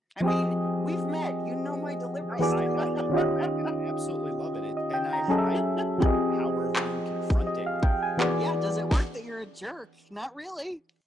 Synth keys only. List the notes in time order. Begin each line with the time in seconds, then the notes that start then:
0.20 F3 C4 G4
0.26 G#4 D#5
2.39 E3 B3 F#4 G#4 D5
3.09 D#3 C#4 F4
3.15 G4 D#5
4.77 D#5
4.94 G5
5.13 A#5
5.28 F#3 C#4 G#4 A4 D#5
5.38 E5
5.98 F3 C4 G4
6.04 G#4 D#5
7.47 D#5
7.66 F5
7.83 G5
8.02 G#5
8.17 E3 B3 F#4 G#4 D5